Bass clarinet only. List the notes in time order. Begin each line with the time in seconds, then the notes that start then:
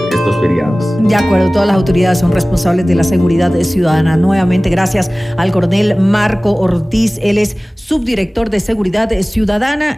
0.11 A#2
0.65 A#2
1.03 A#2
1.19 F2
1.72 C3
1.98 A#2
2.26 A#2
2.80 F2
3.33 F2
3.87 F2
4.13 F2
4.41 A#2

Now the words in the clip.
estos feriados. De acuerdo, todas las autoridades son responsables de la seguridad ciudadana. Nuevamente, gracias al coronel Marco Ortiz, él es subdirector de Seguridad Ciudadana